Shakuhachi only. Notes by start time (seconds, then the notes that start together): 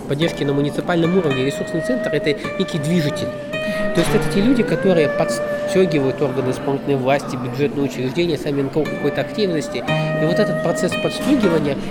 0.22 D5
1.26 G5
1.32 D5
1.48 D#5
2.42 D5
3.52 D#5
4.07 A#4
4.55 B4
4.73 C5
4.91 C#5
5.09 D5
8.85 D5
9.82 G5
9.87 D#5
10.90 D#5
11.43 D5